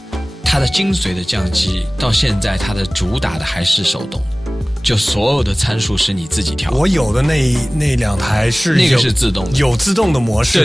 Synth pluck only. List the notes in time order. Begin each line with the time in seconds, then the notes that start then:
0.13 A3 C#4 E4 G4 A4
0.74 F#3 A3 D4 F#4 A4
1.36 F#4 A4
1.52 F#3 A3 D4 F#4 C5
1.98 G3 B3 D4 G4 B4
2.60 G3 B3 D4 G4 B4
3.22 G3 C4 E4 G4 C5
3.84 G4 C5
3.99 G3 C4 E4 G4 C5
4.46 A3 C#4 E4 G4 A4
5.07 A3 C#4 E4 G4 B4
5.69 F#3 A3 D4 F#4 A4
6.31 F#4 A4
6.47 F#3 A3 D4 F#4 A4
6.93 G3 B3 D4 G4 B4
7.55 G3 B3 D4 G4 D5
8.17 G3 C4 E4 G4 C5
8.78 G4 C5
8.94 G3 C4 E4 G4 C5
9.40 A3 C#4 E4 G4 A4
10.02 A3 C#4 E4 G4 A4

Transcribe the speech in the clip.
它的精髓的相机到现在它的主打的还是手动的，就所有的参数是你自己调。我有的那那两台是那个是自动的，有自动的模式。